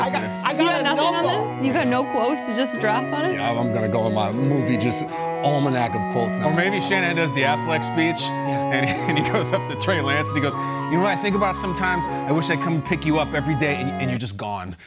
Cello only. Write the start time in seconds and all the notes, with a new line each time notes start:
Already playing: F#3
0.47 D#3
1.24 B2
2.02 B3
2.79 C#3
3.55 F#3
4.33 D#3
5.10 E3
5.88 F#3
6.64 C#3
7.42 A#2
8.19 C#3
8.98 B2
9.76 G#2
10.53 C#3
11.31 C#2
12.09 C#3
12.87 C#2
13.65 F#2